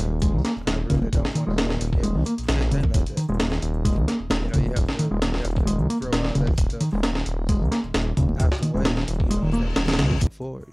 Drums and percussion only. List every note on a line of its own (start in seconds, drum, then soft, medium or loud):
0.22 kick loud
0.22 closed hi-hat medium
0.45 snare soft
0.45 closed hi-hat medium
0.67 snare loud
0.67 closed hi-hat medium
0.67 high conga loud
0.90 kick medium
0.90 closed hi-hat medium
1.02 high conga medium
1.13 kick loud
1.13 closed hi-hat medium
1.25 snare medium
1.35 closed hi-hat medium
1.58 snare loud
1.58 closed hi-hat medium
1.70 snare medium
1.81 closed hi-hat medium
1.93 kick loud
2.04 closed hi-hat medium
2.26 closed hi-hat medium
2.26 high conga medium
2.38 closed hi-hat soft
2.49 snare loud
2.49 closed hi-hat medium
2.61 snare soft
2.72 closed hi-hat medium
2.83 kick medium
2.83 low conga medium
2.94 kick loud
2.94 closed hi-hat medium
3.06 closed hi-hat soft
3.17 closed hi-hat medium
3.40 snare loud
3.40 closed hi-hat medium
3.52 snare medium
3.62 closed hi-hat medium
3.85 kick loud
3.85 closed hi-hat medium
4.08 snare soft
4.08 closed hi-hat medium
4.30 snare loud
4.30 closed hi-hat medium
4.30 high conga medium
4.54 kick medium
4.54 closed hi-hat medium
4.66 high conga medium
4.76 kick loud
4.76 closed hi-hat medium
4.89 snare medium
4.99 closed hi-hat medium
5.22 snare loud
5.22 closed hi-hat medium
5.34 snare soft
5.45 closed hi-hat medium
5.57 kick medium
5.67 closed hi-hat medium
5.90 closed hi-hat medium
6.02 closed hi-hat soft
6.13 snare loud
6.13 closed hi-hat medium
6.25 snare soft
6.35 closed hi-hat medium
6.47 kick medium
6.47 low conga medium
6.58 kick loud
6.58 closed hi-hat medium
6.70 closed hi-hat soft
6.81 closed hi-hat medium
7.03 snare loud
7.03 closed hi-hat medium
7.15 snare medium
7.26 closed hi-hat medium
7.49 kick loud
7.49 closed hi-hat medium
7.72 snare soft
7.72 closed hi-hat medium
7.94 snare loud
7.94 closed hi-hat medium
7.94 high conga medium
8.17 kick medium
8.17 closed hi-hat medium
8.29 high conga medium
8.40 kick loud
8.40 closed hi-hat medium
8.52 snare medium
8.63 closed hi-hat medium
8.63 high conga medium
8.85 snare loud
8.85 closed hi-hat medium
8.97 snare medium
9.08 closed hi-hat medium
9.20 kick medium
9.31 closed hi-hat medium
9.53 high conga soft
9.76 snare loud
9.76 closed hi-hat medium
9.87 snare medium
9.87 closed hi-hat medium
9.87 low conga medium
9.93 snare medium
9.93 closed hi-hat medium
9.99 snare loud
9.99 closed hi-hat medium
10.11 kick medium
10.11 low conga loud
10.21 kick loud
10.21 closed hi-hat medium